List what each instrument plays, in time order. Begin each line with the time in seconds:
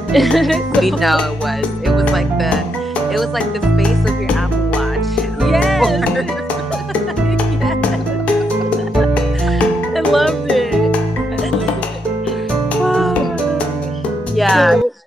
Already playing: nylon-string guitar E5
0.08 upright bass A1, grand piano E3 E4 E5, nylon-string guitar D5, maracas
0.31 high bongo, maracas
0.52 upright bass G#1, grand piano C4 C5 C6, high bongo, claves, maracas
0.74 upright bass A1, high bongo, low bongo, maracas
0.97 grand piano E3 E4 E5, high bongo, maracas
1.19 high bongo, claves, maracas
1.41 grand piano A3 A4 A5, maracas
1.63 high bongo, maracas
1.85 upright bass B1, grand piano D3 D4 D5, maracas
2.07 high bongo, claves, maracas
2.29 grand piano F3 F4 F5
2.51 upright bass E2, high bongo, low bongo, maracas
2.74 grand piano B3 B4 B5, claves, maracas
2.95 grand piano D3 D4 D5, high bongo, maracas
3.18 high bongo, maracas
3.40 grand piano G#3 G#4 G#5, high bongo, claves, maracas
3.62 upright bass A1, grand piano E3 E4 E5, maracas
3.85 high bongo, maracas
4.07 upright bass G#1, grand piano C4 C5 C6, high bongo, claves, maracas
4.29 upright bass A1, high bongo, low bongo, maracas
4.51 grand piano E3 E4 E5, high bongo, maracas
4.73 nylon-string guitar A4, high bongo, claves, maracas
4.96 grand piano A3 A4 A5
5.18 high bongo, maracas
5.40 upright bass B1, grand piano D3 D4 D5, nylon-string guitar C5, maracas
5.62 nylon-string guitar D5, high bongo, claves, maracas
5.84 grand piano F3 F4 F5, nylon-string guitar B4, maracas
6.06 upright bass E2, nylon-string guitar C5, high bongo, low bongo, maracas
6.28 grand piano B3 B4 B5, nylon-string guitar D5, claves, maracas
6.50 grand piano D3 D4 D5, high bongo, maracas
6.72 nylon-string guitar G#5, high bongo, maracas
6.94 grand piano G#3 G#4 G#5, high bongo, claves, maracas
7.16 upright bass A1, grand piano E3 E4 E5, maracas
7.39 high bongo, maracas
7.61 upright bass G#1, grand piano C4 C5 C6, high bongo, claves
7.83 upright bass A1, high bongo, low bongo, maracas
8.06 grand piano E3 E4 E5, high bongo, maracas
8.28 nylon-string guitar G#4, high bongo, claves, maracas
8.50 grand piano A3 C5 C6, maracas
8.72 high bongo, maracas
8.94 upright bass B1, grand piano D3 D4 D5, nylon-string guitar A4, maracas
9.17 nylon-string guitar B4, high bongo, claves, maracas
9.39 grand piano F3 F4 F5, maracas
9.61 upright bass E2, nylon-string guitar A4, high bongo, low bongo, maracas
9.83 grand piano B3 B4 B5, claves, maracas
10.05 grand piano D3 D4 D5, nylon-string guitar G#4, high bongo, maracas
10.27 nylon-string guitar B4, high bongo, maracas
10.49 grand piano G#3 G#4 G#5, high bongo, claves, maracas
10.71 upright bass A1, grand piano E3 E4 E5, nylon-string guitar A4, maracas
10.94 high bongo, maracas
11.16 upright bass G#1, grand piano C4 C5 C6, high bongo, claves
11.38 upright bass A1, high bongo, maracas
11.53 low bongo
11.60 grand piano E3 E4 E5, maracas
11.68 low bongo
11.82 high bongo, maracas
12.05 grand piano A3 A4 C5, high bongo, maracas
12.27 grand piano A3 A4 C5, high bongo, maracas
12.49 upright bass B1, grand piano D3 D4 D5, nylon-string guitar C5, high bongo, maracas
12.71 nylon-string guitar A4, high bongo, maracas
12.94 grand piano F3 F4 A4, maracas
13.15 upright bass E2, high bongo, low bongo, maracas
13.38 grand piano D3 D4 D5, nylon-string guitar B4, high bongo, maracas
13.60 grand piano D3 D4 D5, high bongo, maracas
13.82 high bongo, maracas
14.04 grand piano G#3 G#4 B4, high bongo, maracas
14.27 upright bass A1, high bongo, maracas
14.49 grand piano A3 A4 C5, high bongo, maracas
14.71 grand piano A3 A4 C5, maracas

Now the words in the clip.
So- We know it was. It was like the it was like the face of your Apple Watch. Yes. yes. I loved it. I loved it. yeah. So,